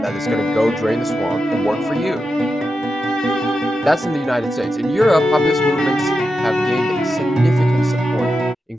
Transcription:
0.06 nylon-string guitar D3, cello D4
0.26 nylon-string guitar B3
0.48 nylon-string guitar D4
0.68 nylon-string guitar B3
0.87 nylon-string guitar D4, cello E4
1.09 nylon-string guitar B3
1.30 nylon-string guitar D4
1.52 nylon-string guitar B3
1.73 nylon-string guitar C#4
1.95 nylon-string guitar B3
2.16 cello D4, nylon-string guitar D4
2.39 nylon-string guitar B3
2.61 nylon-string guitar D4, cello G4
2.83 nylon-string guitar B3
3.03 nylon-string guitar D4
3.23 nylon-string guitar B3
3.42 nylon-string guitar D4
3.62 nylon-string guitar B3
3.83 nylon-string guitar D4
4.03 nylon-string guitar B3
4.24 nylon-string guitar C#4
4.44 nylon-string guitar B3
4.63 nylon-string guitar D4
4.83 nylon-string guitar B3
5.00 nylon-string guitar D3, cello A4
5.20 nylon-string guitar F#3
5.39 nylon-string guitar D4
5.58 nylon-string guitar F#3
5.78 nylon-string guitar D4, cello G4
5.99 nylon-string guitar F#3
6.19 nylon-string guitar D4, cello F#4
6.38 nylon-string guitar F#3
6.58 nylon-string guitar G3
6.77 nylon-string guitar F#3
6.96 nylon-string guitar D4, cello E4
7.16 nylon-string guitar F#3, cello C#4
7.36 nylon-string guitar B2, cello D4
7.57 nylon-string guitar F#3
7.78 nylon-string guitar D4
7.98 nylon-string guitar F#3
8.19 nylon-string guitar B3, cello E4
8.40 nylon-string guitar F#3

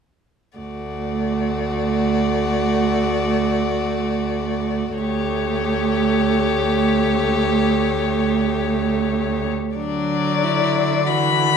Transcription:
0.58 cello D2, viola A3, violin F#4 D5
4.98 cello D2, viola A3, violin G4 C#5
9.77 cello D3, viola F#3, violin D4 D5
10.44 violin E4
11.07 viola E3, violin F#4 B5

